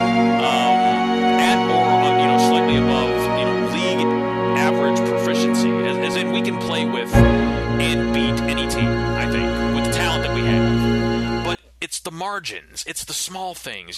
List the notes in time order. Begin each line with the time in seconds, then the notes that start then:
Already playing: A#2 F#3 A#3 C#4 A#4 F5
0.45 F#3 A#3 C#4 A#4 F#5
2.69 A#1 A#2 D#5
3.79 F#3 A#3 C#4 A#4 C#5
7.12 A#1 A#2 F4 G#4 C#5 F6 F#6 C7, taiko
7.69 A#2
8.24 A#2
8.80 A#2
9.35 A#2
9.91 A#2
10.46 A#2
11.02 A#3